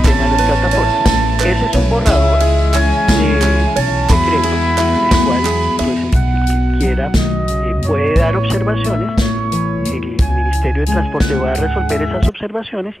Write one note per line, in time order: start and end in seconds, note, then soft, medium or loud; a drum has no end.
0.00 0.38 A3 medium
0.00 2.03 B3 medium
0.04 0.88 A1 loud
0.04 2.05 C#3 medium
0.04 2.05 A3 medium
0.04 0.38 C#4 medium
0.04 1.70 C#4 medium
0.04 4.06 E4 medium
0.04 0.38 E4 medium
0.04 1.05 A4 medium
0.04 0.37 B4 medium
0.04 1.70 A5 loud
0.04 kick loud
0.04 clap medium
0.04 ride medium
0.04 tambourine medium
0.38 0.72 C#4 soft
0.38 0.73 E4 soft
0.38 0.72 B4 medium
0.38 1.39 B4 medium
0.38 ride medium
0.56 tambourine soft
0.71 1.06 A3 medium
0.71 1.06 C#4 medium
0.71 1.05 E4 medium
0.71 1.05 B4 medium
0.71 1.73 C#5 medium
0.71 ride medium
0.89 clap soft
0.89 tambourine soft
1.05 1.61 A1 loud
1.05 1.38 A3 medium
1.05 1.40 C#4 medium
1.05 1.40 E4 medium
1.05 2.07 A4 medium
1.05 1.40 B4 medium
1.05 kick medium
1.05 snare loud
1.05 ride medium
1.05 tambourine loud
1.39 1.73 A3 medium
1.39 1.74 C#4 medium
1.39 1.73 E4 medium
1.39 2.08 B4 medium
1.39 1.71 B4 medium
1.39 clap medium
1.39 ride medium
1.57 tambourine soft
1.73 2.01 B1 medium
1.73 2.07 C#4 medium
1.73 2.08 E4 medium
1.73 2.07 B4 medium
1.73 2.08 C#5 medium
1.73 ride medium
2.07 2.90 C#2 loud
2.07 2.41 C#3 medium
2.07 4.08 C#3 medium
2.07 6.09 E3 medium
2.07 2.71 G#3 medium
2.07 4.08 G#3 medium
2.07 2.41 G#3 medium
2.07 2.41 C#4 medium
2.07 3.07 E4 medium
2.07 2.40 E4 medium
2.07 2.39 G#4 medium
2.07 2.77 E5 loud
2.07 kick loud
2.07 clap medium
2.07 ride medium
2.07 tambourine medium
2.40 2.74 C#4 soft
2.40 2.75 E4 soft
2.40 2.74 G#4 medium
2.40 3.76 G#4 medium
2.40 ride medium
2.58 tambourine soft
2.74 3.08 G#3 medium
2.74 3.72 C#4 loud
2.74 3.08 C#4 medium
2.74 3.07 E4 medium
2.74 3.07 G#4 medium
2.74 3.75 C#5 medium
2.74 3.79 G#5 loud
2.74 clap loud
2.74 ride medium
2.91 clap soft
2.91 tambourine soft
3.08 3.64 C#2 medium
3.08 3.43 C#3 medium
3.08 3.40 G#3 medium
3.08 3.41 C#4 medium
3.08 4.09 E4 medium
3.08 3.42 E4 medium
3.08 3.42 G#4 medium
3.08 kick medium
3.08 snare loud
3.08 ride medium
3.08 tambourine loud
3.41 3.76 G#3 medium
3.41 4.10 G#3 medium
3.41 3.76 C#4 medium
3.41 3.75 E4 medium
3.41 3.77 G#4 medium
3.41 clap loud
3.41 ride medium
3.59 tambourine soft
3.76 4.04 B1 medium
3.76 4.10 C#4 soft
3.76 4.08 C#4 medium
3.76 4.09 E4 medium
3.76 4.10 C#5 medium
3.76 4.11 A5 medium
3.76 ride medium
4.10 4.93 E2 loud
4.10 4.44 E3 medium
4.10 4.44 F#3 medium
4.10 6.11 G#3 medium
4.10 6.11 B3 medium
4.10 4.44 B3 medium
4.10 5.75 E4 loud
4.10 4.44 E4 medium
4.10 5.10 F#4 medium
4.10 6.11 F#4 medium
4.10 4.42 G#4 medium
4.10 5.76 B5 loud
4.10 kick loud
4.10 clap loud
4.10 ride medium
4.10 tambourine medium
4.27 clap soft
4.43 4.77 B3 soft
4.43 4.78 E4 medium
4.43 4.78 G#4 medium
4.43 5.44 G#4 medium
4.43 ride medium
4.61 tambourine soft
4.78 5.12 F#3 medium
4.78 5.11 B3 medium
4.78 5.11 E4 medium
4.78 5.10 G#4 medium
4.78 5.78 E5 medium
4.78 clap medium
4.78 ride medium
4.95 clap soft
4.95 tambourine soft
5.11 5.67 E2 medium
5.11 5.46 E3 medium
5.11 5.43 F#3 medium
5.11 5.44 B3 medium
5.11 5.45 E4 medium
5.11 6.13 F#4 medium
5.11 5.45 G#4 medium
5.11 kick medium
5.11 snare loud
5.11 ride medium
5.11 tambourine medium
5.44 5.79 F#3 medium
5.44 5.79 B3 medium
5.44 5.78 E4 medium
5.44 6.13 G#4 medium
5.44 5.78 G#4 medium
5.44 clap medium
5.44 ride medium
5.44 tambourine soft
5.62 tambourine soft
5.79 6.07 E2 medium
5.79 6.14 B3 medium
5.79 6.13 E4 medium
5.79 6.13 G#4 medium
5.79 6.13 E5 medium
5.79 clap soft
5.79 ride medium
5.96 tambourine soft
6.12 6.96 B1 medium
6.12 7.82 B2 medium
6.12 6.82 F#5 medium
6.12 kick medium
6.12 closed hi-hat medium
6.47 8.13 F#4 soft
6.47 closed hi-hat soft
6.80 8.17 F#3 medium
6.80 8.13 D#4 medium
6.80 7.14 F#5 medium
6.80 closed hi-hat soft
7.14 7.84 B1 medium
7.14 7.49 D#3 medium
7.14 7.86 D#5 medium
7.14 kick medium
7.14 snare medium
7.14 closed hi-hat medium
7.48 7.83 C#3 soft
7.48 closed hi-hat soft
7.82 8.11 F#2 medium
7.82 8.17 B2 soft
7.82 8.16 C#5 medium
7.82 closed hi-hat soft
8.16 9.00 A1 medium
8.16 10.16 A2 medium
8.16 8.83 A3 medium
8.16 8.84 B3 medium
8.16 8.51 E4 medium
8.16 8.87 C#5 medium
8.16 kick medium
8.16 closed hi-hat medium
8.20 9.51 B4 medium
8.50 9.19 E4 soft
8.50 closed hi-hat soft
8.84 10.16 A3 medium
8.84 10.20 B3 soft
8.84 9.19 E5 medium
8.84 closed hi-hat soft
9.18 9.85 A1 medium
9.18 9.87 E4 medium
9.18 9.91 C#5 medium
9.18 kick medium
9.18 snare loud
9.18 closed hi-hat medium
9.52 10.20 E3 medium
9.52 10.16 B4 medium
9.52 closed hi-hat medium
9.85 10.13 E2 medium
9.85 10.54 E4 soft
9.85 closed hi-hat medium
10.19 11.03 C#2 medium
10.19 11.55 C#3 medium
10.19 10.84 G#5 medium
10.19 kick medium
10.19 closed hi-hat medium
10.53 11.22 E4 soft
10.53 closed hi-hat soft
10.86 12.19 G#3 medium
10.86 12.19 C#4 soft
10.86 11.23 G#5 medium
10.86 closed hi-hat soft
11.20 11.88 C#2 medium
11.20 11.89 E4 medium
11.20 11.91 F#5 medium
11.20 kick medium
11.20 snare medium
11.20 closed hi-hat medium
11.55 12.23 G#2 medium
11.55 12.23 G#4 medium
11.55 closed hi-hat soft
11.88 12.16 D#2 medium
11.88 12.19 E4 soft
11.88 12.21 E5 medium
11.88 closed hi-hat soft
12.23 12.29 E2 medium
12.23 12.29 E3 medium
12.23 12.29 G#3 medium
12.23 12.29 B3 soft
12.23 12.29 F#4 medium
12.23 12.29 E5 medium
12.23 kick medium
12.23 closed hi-hat medium